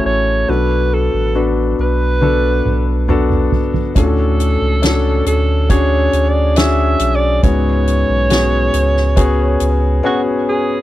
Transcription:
Already playing: A3 C#4 E4 F#4 G#4
0.05 A1 C#5
0.48 B1 B2 F#3 B3 D4 F#4 A4 B4
0.94 A4
1.14 A1
1.35 B3 D4 F#4 B4
1.79 B1 B4
2.21 B3 D4 F#4 A4, high tom
2.65 B1, mid tom
3.08 B3 D4 F#4 A4, mid tom
3.30 mid tom
3.52 floor tom
3.74 floor tom
3.95 D2 A2 C#4 D4 F4 A4, kick, closed hi-hat
4.03 F#4
4.40 closed hi-hat
4.62 C#2
4.82 C#4 D4 F#4 A4, snare, closed hi-hat
5.26 D2 A4, closed hi-hat
5.69 C#4 D4 F#4 G#4 C#5, kick, closed hi-hat
6.13 D2, closed hi-hat
6.29 D5
6.56 C#4 D4 F#4 G#4 E5, snare, closed hi-hat
6.99 B1, closed hi-hat
7.15 D5
7.43 C#2 G#2 B3 C#4 F#4 G#4 C#5, kick, closed hi-hat
7.87 closed hi-hat
8.09 B1
8.30 B3 C#4 F#4 G#4, snare, closed hi-hat
8.74 C#2, closed hi-hat
8.97 snare
9.16 B3 C#4 F#4 G#4, kick, closed hi-hat
9.60 C#2, closed hi-hat
10.03 B3 C#4 F#4 G#4
10.49 G#4

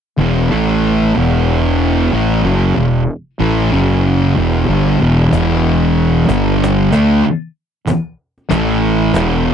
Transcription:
0.18 E1 E2 B2 E3
0.50 A1 A2 E3 A3
1.14 E1 E2 B2 E3
2.12 A1 A2 E3 A3
2.42 F#1 F#2 C#3 F#3
2.76 E1 E2 B2
3.40 A1 A2 E3 A3
3.71 F#1 F#2 C#3 F#3
4.36 E1 E2 B2 E3
4.68 G1 G2 D3 G3
5.01 E1 E2 B2 E3
5.32 E1 E2 B2 E3, cajon bass
5.83 cajon slap
6.28 G1 G2 D3 G3, cajon bass
6.64 cajon slap
6.92 D2 D3 A3 D4, cajon bass
7.87 muted fingered electric bass stroke, muted distorted electric guitar stroke, cajon bass
8.38 cajon slap
8.49 A1 A2 E3 A3, cajon bass
9.13 E1 E2 B2 E3, cajon bass, cajon slap

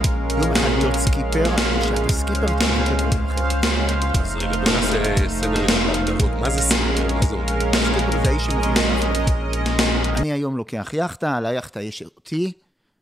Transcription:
Already playing: A#1 G#3 C#4 A#4 F5
0.04 kick, closed hi-hat
0.30 closed hi-hat
0.43 closed hi-hat
0.55 snare, closed hi-hat
0.81 closed hi-hat
0.94 closed hi-hat
1.07 kick, closed hi-hat
1.33 closed hi-hat
1.45 snare, closed hi-hat
1.58 snare, closed hi-hat
1.83 closed hi-hat
1.96 closed hi-hat
2.09 C#2 C5, kick, closed hi-hat
2.35 closed hi-hat
2.48 closed hi-hat
2.61 snare, closed hi-hat
2.86 closed hi-hat
2.99 closed hi-hat
3.12 kick, closed hi-hat
3.38 closed hi-hat
3.50 closed hi-hat
3.63 snare, closed hi-hat
3.89 closed hi-hat
4.02 closed hi-hat
4.14 F1 A3 D#4, kick, closed hi-hat
4.40 closed hi-hat
4.53 closed hi-hat
4.66 snare, closed hi-hat
4.92 closed hi-hat
5.04 closed hi-hat
5.17 kick, closed hi-hat
5.43 closed hi-hat
5.56 snare, closed hi-hat
5.68 snare, closed hi-hat
5.94 closed hi-hat
6.07 closed hi-hat
6.19 A#1 G#3 C#4 A#4, kick, closed hi-hat
6.45 closed hi-hat
6.58 closed hi-hat
6.71 snare, closed hi-hat
6.97 closed hi-hat
7.09 closed hi-hat
7.22 kick, closed hi-hat
7.48 closed hi-hat
7.60 closed hi-hat
7.73 snare, closed hi-hat
7.99 closed hi-hat
8.12 closed hi-hat
8.25 D#5, kick, closed hi-hat
8.50 closed hi-hat
8.63 closed hi-hat
8.76 snare, closed hi-hat
9.02 closed hi-hat
9.15 closed hi-hat
9.27 kick, closed hi-hat
9.53 closed hi-hat
9.66 snare, closed hi-hat
9.79 snare, closed hi-hat
10.04 closed hi-hat
10.17 closed hi-hat

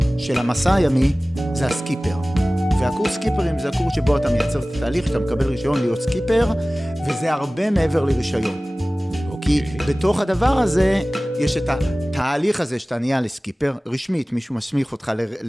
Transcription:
Already playing: B1 B2 B3 D4 A4 C#5
0.01 kick, closed hi-hat
0.20 muted fingered electric bass stroke, closed hi-hat, shaker
0.34 finger snap, muted fingered electric bass stroke, cross-stick, closed hi-hat, shaker
0.54 F#1, shaker
0.67 B2 B3 D4 A4, kick, closed hi-hat
0.71 C#5
0.88 closed hi-hat, shaker
1.01 E2, kick, closed hi-hat, shaker
1.20 closed hi-hat, shaker
1.35 D2 E3 B3 D4 G#4 C#5 F#5, closed hi-hat, shaker
1.55 closed hi-hat, shaker
1.69 B5, finger snap, cross-stick, closed hi-hat, shaker
1.90 shaker
2.03 F2 G#5, closed hi-hat
2.23 F#5, closed hi-hat, shaker
2.34 F#2 F#3 C#4 E4 A4 F#5, kick, closed hi-hat, shaker
2.39 E5
2.57 F#5, closed hi-hat, shaker
2.71 A5, kick, closed hi-hat
2.91 muted fingered electric bass stroke, closed hi-hat, shaker
3.04 E5, finger snap, muted fingered electric bass stroke, cross-stick, closed hi-hat, shaker
3.26 C#2 F#5, shaker
3.39 E5, closed hi-hat
3.58 closed hi-hat, shaker
3.72 B1 F#5, closed hi-hat, shaker
3.92 A1 E5, shaker
4.04 B2 B3 D4 A4 B4, kick, closed hi-hat, shaker
4.09 D5
4.15 D5
4.26 G1, closed hi-hat, shaker
4.40 A1, finger snap, cross-stick, closed hi-hat, shaker
4.61 A4, shaker
4.73 B1 B2 B3 D4 A4 C#5, cross-stick, closed hi-hat
4.93 A1, closed hi-hat, shaker
5.06 B1 B2 B3 D4 A4, kick, closed hi-hat, shaker
5.10 C#5
5.26 shaker
5.36 C#5
5.40 B4, kick, closed hi-hat, shaker
5.60 closed hi-hat, shaker
5.74 finger snap, cross-stick, closed hi-hat, shaker
5.95 closed hi-hat, shaker
6.07 B1, kick, closed hi-hat, shaker
6.27 B2 B3 D4 A4, closed hi-hat, shaker
6.31 E5
6.41 E2 E3 B3 D4 F#4 G#4, kick, closed hi-hat, shaker
6.45 D5
6.61 closed hi-hat, shaker
6.76 E5, closed hi-hat
6.95 closed hi-hat, shaker
6.99 F#5
7.09 finger snap, cross-stick, closed hi-hat, shaker
7.29 closed hi-hat, shaker
7.43 closed hi-hat, shaker
7.63 closed hi-hat, shaker
7.76 F#2 F#3 C#4 E4 A4 F#5, kick, closed hi-hat, shaker
7.95 shaker
8.09 kick, closed hi-hat, shaker
8.29 F#3 C#4 E4 A4, closed hi-hat, shaker
8.34 F#5
8.43 finger snap, cross-stick, closed hi-hat, shaker
8.64 closed hi-hat, shaker
8.77 F#2 F#3 C#4 E4 A4 A5, closed hi-hat, shaker
8.98 closed hi-hat, shaker
9.10 E2 E3 B3 D4 G4, closed hi-hat, shaker
9.14 F#5
9.31 muted fingered electric bass stroke, shaker
9.46 D2, kick, closed hi-hat
9.65 closed hi-hat, shaker
9.79 D2, finger snap, cross-stick, closed hi-hat, shaker
9.99 shaker
10.13 closed hi-hat, shaker
10.33 A#1, closed hi-hat, shaker
10.43 B1 B2 B3 G#4, kick
10.47 D4 A4 C#5, closed hi-hat, shaker
10.67 shaker
10.80 B4, kick, closed hi-hat, shaker
11.00 closed hi-hat, shaker
11.13 finger snap, cross-stick, closed hi-hat, shaker
11.35 closed hi-hat, shaker
11.47 B1, kick, closed hi-hat, shaker
11.67 B2 B3 D4 A4 C#5, closed hi-hat, shaker
11.80 E2 E3 B3 D4 F#4 G#4 D5, kick, closed hi-hat, shaker
11.84 D5
12.00 closed hi-hat, shaker
12.15 D5, closed hi-hat

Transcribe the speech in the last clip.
של המסע הימי, זה הסקיפר. והקורס סקיפרים זה הקורס שבו אתה מייצר את התהליך, שאתה מקבל רישיון להיות סקיפר, וזה הרבה מעבר לרישיון. אוקיי. Okay. כי בתוך הדבר הזה, יש את התהליך הזה שאתה נהיה לסקיפר, רשמית, מישהו מסמיך אותך